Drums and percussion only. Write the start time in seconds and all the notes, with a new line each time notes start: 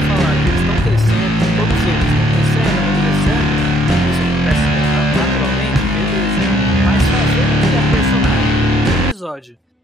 0.17 snare, open hi-hat
0.47 kick, open hi-hat
0.78 kick, open hi-hat
1.09 open hi-hat
1.40 snare, open hi-hat
1.70 kick, open hi-hat
2.01 kick, open hi-hat
2.33 open hi-hat
2.64 snare, open hi-hat
2.95 open hi-hat
3.27 kick, open hi-hat
3.58 open hi-hat
3.88 snare, open hi-hat
4.21 open hi-hat
4.51 kick, open hi-hat
4.84 open hi-hat
5.14 snare, open hi-hat
5.45 open hi-hat
5.76 kick, open hi-hat
6.08 open hi-hat
6.40 snare
6.53 high tom
6.69 mid tom
6.86 floor tom
7.00 kick, crash
7.61 snare, open hi-hat
7.80 snare
7.93 kick, snare
8.24 kick, open hi-hat
8.85 snare, open hi-hat